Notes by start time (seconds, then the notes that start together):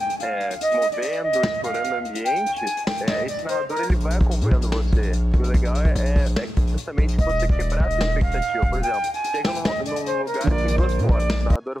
Already playing: downlifter
0.00 G5
0.10 closed hi-hat
0.20 F5, closed hi-hat
0.40 closed hi-hat
0.51 closed hi-hat
0.61 D#5, closed hi-hat
0.72 closed hi-hat
0.82 closed hi-hat
0.92 D5, closed hi-hat
1.02 closed hi-hat
1.12 closed hi-hat
1.23 D#5
1.33 closed hi-hat
1.43 snare
1.54 closed hi-hat
1.64 F5, closed hi-hat
1.74 closed hi-hat
1.84 closed hi-hat
2.05 closed hi-hat
2.15 closed hi-hat
2.25 G5, closed hi-hat
2.36 closed hi-hat
2.46 closed hi-hat
2.56 G#5, closed hi-hat
2.67 closed hi-hat
2.77 closed hi-hat
2.87 G5, snare, open hi-hat
2.97 closed hi-hat
3.08 D#5, snare
3.18 closed hi-hat
3.28 D5, closed hi-hat
3.38 closed hi-hat
3.49 C5, closed hi-hat
3.69 A#4, closed hi-hat
3.76 closed hi-hat
3.83 closed hi-hat
3.90 A#1, kick, closed hi-hat
4.00 closed hi-hat
4.10 closed hi-hat
4.21 A#1, kick, closed hi-hat
4.31 closed hi-hat
4.41 A#2, closed hi-hat
4.51 A#1, kick
4.62 closed hi-hat
4.72 snare
4.83 closed hi-hat
4.92 A#1, kick, closed hi-hat
5.03 closed hi-hat
5.13 closed hi-hat
5.34 A#1, kick, closed hi-hat
5.44 closed hi-hat
5.54 A#1, kick, closed hi-hat
5.65 closed hi-hat
5.75 closed hi-hat
5.85 A#1, kick, closed hi-hat
5.95 A#1, closed hi-hat
6.06 closed hi-hat
6.16 A#1, kick, open hi-hat
6.26 closed hi-hat
6.36 snare
6.47 closed hi-hat
6.57 A#1, kick, closed hi-hat
6.67 closed hi-hat
6.77 closed hi-hat
6.98 A#1, kick, closed hi-hat
7.08 closed hi-hat
7.18 D#1 D#5, kick, closed hi-hat
7.29 closed hi-hat
7.39 closed hi-hat
7.49 D#1 D5, kick, closed hi-hat
7.60 closed hi-hat
7.70 closed hi-hat
7.80 D#1 D#5, kick
7.90 closed hi-hat
8.01 snare
8.11 closed hi-hat
8.21 D#1 F5, kick, closed hi-hat
8.31 closed hi-hat
8.42 closed hi-hat
8.62 D#1, kick, closed hi-hat
8.73 closed hi-hat
8.83 G5, closed hi-hat
8.93 closed hi-hat
9.03 closed hi-hat
9.14 G#5, closed hi-hat
9.24 closed hi-hat
9.34 closed hi-hat
9.44 G5, snare, open hi-hat
9.55 closed hi-hat
9.65 D#5, snare
9.76 closed hi-hat
9.85 D5, closed hi-hat
9.96 closed hi-hat
10.06 C5, closed hi-hat
10.27 A#4, closed hi-hat
10.34 closed hi-hat
10.40 D3, closed hi-hat
10.46 A#1 A#3 F4 D5, kick
10.52 A#4
10.58 closed hi-hat
10.68 closed hi-hat
10.78 A#1 C5, kick, closed hi-hat
10.89 closed hi-hat
10.99 A#2, closed hi-hat
11.09 A#1 D5, kick
11.19 closed hi-hat
11.30 snare
11.40 closed hi-hat
11.50 A#1 D#5, kick, closed hi-hat